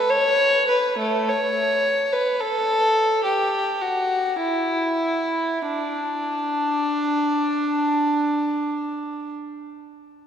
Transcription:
violin
Already playing: B4
0.10 C#5
0.68 B4
0.98 A3
1.29 C#5
2.13 B4
2.40 A4
3.24 G4
3.82 F#4
4.42 E4
5.67 D4

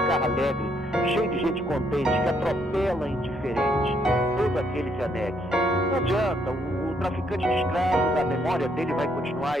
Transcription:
grand piano
Already playing: F#1 F#4 A#4 C#5
0.24 C#2
0.59 F#3
0.93 F3 F4 A#4 C#5 F5
1.32 F#3
1.70 C#2
2.05 F#1 A#4 D#5 F#5 A#5
2.42 F#3
2.75 C#2
3.09 B1
3.42 F#3
3.56 G#4 C#5 F5 G#5
3.74 C#2
4.05 B1 F#4 B4 D#5 F#5
4.41 F#2
4.73 F#3
5.06 F3
5.37 F#3
5.51 F4 A#4 C#5 F5
5.70 F#2
6.02 B1
6.34 F#3
6.66 F#2
6.97 F2
7.30 F#3
7.43 F#4 B4 D#5 F#5
7.61 F#2
7.92 E1 E2 A#4 D#5 F#5 A#5
8.26 B2
8.58 F#3
8.88 E3 B4 E5 G#5 B5
9.22 F#3

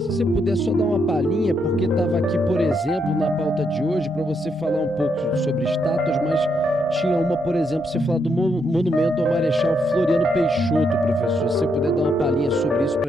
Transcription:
tine electric piano
Already playing: G#4 A4 A#4
0.08 G2 F3 A#3 G4
0.27 F4
0.59 D#4
0.74 F4
0.92 G4
1.25 A4
1.57 A#4
1.72 G2 F3 A#3
1.91 C5
2.24 D5
2.56 D#5
2.71 F5
2.88 G5
3.03 D#3 G3 D4
3.21 D#5
4.67 C5
5.00 D5
5.17 A#4
5.32 D3 F3 C4 C5
5.65 D#5
5.83 D5
5.98 F5
6.31 D#5
6.64 D5
6.96 F5
7.94 C3 D#3 A#3
8.93 D#5
9.25 C5
9.52 D#5
9.59 D5
9.92 D5
10.10 D#5
10.25 F5
10.56 G2 F3 A#3
10.75 D#5
10.90 D5
11.23 A#4
11.40 A4
11.55 G4
11.87 F4
12.05 A4
12.20 A#4
12.51 D4 A#4 C5
12.70 D5

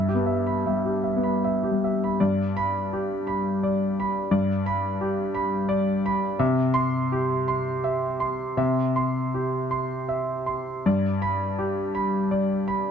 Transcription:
grand piano
Already playing: G2 E5
0.09 G4
0.15 B3
0.26 E5
0.47 B5
0.66 G3 E5
0.86 G4
1.04 E5
1.16 B3
1.23 B5
1.44 E5
1.63 G4
1.71 G3
1.84 E5
2.04 B5
2.20 G2 D5
2.57 B5
2.93 G4
3.27 B5
3.63 D5
4.00 B5
4.31 G2 D5
4.66 B5
5.01 G4
5.35 B5
5.69 D5
6.06 B5
6.39 C3 E5
6.74 C6
7.12 G4
7.48 C6
7.84 E5
8.20 C6
8.57 C3 E5
8.96 C6
9.34 G4
9.71 C6
10.09 E5
10.46 C6
10.86 G2 D5
11.22 B5
11.58 G4
11.95 B5
12.31 D5
12.68 B5

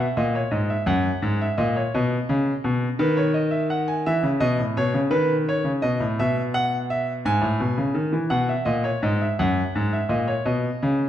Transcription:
grand piano
0.00 E5
0.17 A#2 D#5
0.35 C#5
0.51 G#2 D#5
0.70 E5
0.86 F#2 F#5
1.22 G#2
1.41 E5
1.58 A#2 D#5
1.76 C#5
1.94 B2 D#5
2.29 C#3
2.64 B2
2.99 D#3 B4
3.17 C#5
3.34 D#5
3.51 E5
3.70 F#5
3.88 G#5
4.06 E3 E5
4.23 C#3
4.40 B2 D#5
4.59 A2
4.77 B2 C#5
4.94 C#3
5.10 D#3 B4
5.49 C#5
5.64 C#3
5.82 B2 D#5
6.00 A2
6.19 B2 E5
6.54 F#5
6.90 E5
7.25 G#2 G#5
7.41 A2
7.60 B2
7.77 C#3
7.94 D#3
8.12 E3
8.30 B2 F#5
8.49 E5
8.65 A#2 D#5
8.84 C#5
9.02 G#2 D#5
9.21 E5
9.39 F#2 F#5
9.75 G#2
9.93 E5
10.09 A#2 D#5
10.28 C#5
10.45 B2 D#5
10.83 C#3

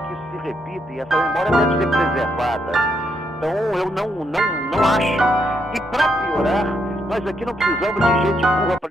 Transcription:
grand piano
Already playing: D#2 G3 A#3 D#4 G4 A#4 C5 D5 D#5 F5 G5 A5 A#5 C6 D6
1.11 G5 C6 D#6 G6
1.48 D#2 F3 C4 D4 A4
1.52 F5 B5 D6 F6
1.92 G5 C6 E6 G6
2.74 A5 D6 F6 A6
4.38 C6 F6 A6 C7
4.74 A1 G3 C4 E6
4.78 D4 B4 E5 A5 C6
5.18 F#5 B5 D6 F#6
5.99 G5 C6 D#6 G6
6.35 C2 F3 D4 D#4 A#4
7.60 C6 F6 A6 C7
7.98 D#2 G#3 C#4 F4 A#4 F6
8.02 F5 A#5 C#6
8.43 F#5 C6 D#6 F#6

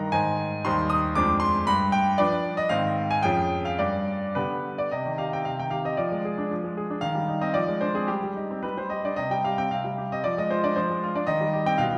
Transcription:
grand piano
Already playing: G2 D#3 D#4 A#4 A#5
0.12 G#2 D#3 D#4 C5 G#5
0.65 D#2 G3 D#4 C5 C6
0.90 D#6
1.15 F2 G#3 D4 C5 D6
1.40 C6
1.67 G2 B5
1.92 G5
2.18 F3 D4 B4 D5
2.57 D#5
2.69 G#2 D#3 C4 C5 F5
3.11 G#5
3.23 F2 F3 C#4 G#4 G5
3.65 F5
3.79 G2 D5
4.35 D3 B3 G4 B4
4.78 D5
4.91 C3 D#5
5.05 D#3
5.18 G4 F5
5.33 C4 G5
5.45 C3 F5
5.60 D#3 G5
5.71 G4 F5
5.85 C4 D#5
5.97 F3 D5
6.12 G#3
6.25 G#4
6.38 D4
6.51 F3
6.64 G#3
6.77 G#4
6.90 D4
7.01 D#3 F5
7.15 G3
7.29 D#4
7.41 C4 D#5
7.54 F3 D5
7.69 G#3
7.81 D4 C5
7.95 C4 G#4
8.08 G3 G4
8.23 G3
8.36 D#4
8.51 C4
8.63 G3 B4
8.78 G3 C5
8.90 G4 D#5
9.05 D4 D5
9.16 C3 D#5
9.31 G3 G5
9.44 G4 F5
9.58 C4 G5
9.71 C3 F5
9.84 G3
9.98 G4
10.12 C4 D#5
10.24 F3 D5
10.38 G#3 D#5
10.50 F4 C5
10.64 D4 D5
10.76 F3 C5
10.90 G#3
11.03 F4
11.15 D4 D5
11.27 D#3 D#5
11.41 G3
11.53 G4
11.66 C4 G5
11.78 B2 F5
11.93 F3

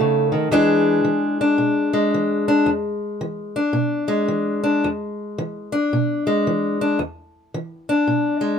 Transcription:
steel-string acoustic guitar
Already playing: A3 D#4 F#4
0.00 C#3
0.32 D#3
0.51 E2 E3 G#3 D4 G#4
1.04 E3
1.41 D4
1.58 B2
1.93 G#3
2.14 E3
2.48 D4
2.66 E2
3.21 E3
3.56 D4
3.73 B2
4.08 G#3
4.28 E3
4.64 D4
4.84 E2
5.38 E3
5.72 D4
5.93 B2
6.27 G#3
6.47 E3
6.81 D4
6.99 E2
7.54 E3
7.89 D4
8.07 B2
8.41 G#3

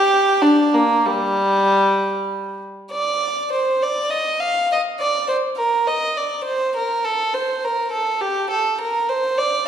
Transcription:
violin
Already playing: G4
0.42 D4
0.74 A#3
1.06 G3
2.91 D5
3.53 C5
3.82 D5
4.10 D#5
4.40 F5
4.72 D#5
5.00 D5
5.28 C5
5.57 A#4
5.87 D#5
6.17 D5
6.44 C5
6.76 A#4
7.05 A4
7.34 C5
7.64 A#4
7.92 A4
8.21 G4
8.50 A4
8.81 A#4
9.09 C5
9.38 D5

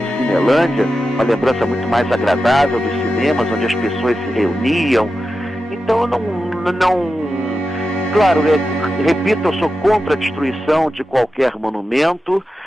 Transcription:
cello
Already playing: G#3 B3 D#4
0.16 C#3 B3
0.77 B3 F4
1.42 F#2 A#3 F#4
2.12 A#3
2.80 F#2
3.48 A#3
4.19 F#2
4.92 A#3
5.68 F#2
6.46 A#3
7.23 F#2 A#3 C#4 F#4

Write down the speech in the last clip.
de Cinelândia, uma lembrança muito mais agradável dos cinemas, onde as pessoas se reuniam. Então, não, não claro, é, repito, eu sou contra a destruição de qualquer monumento,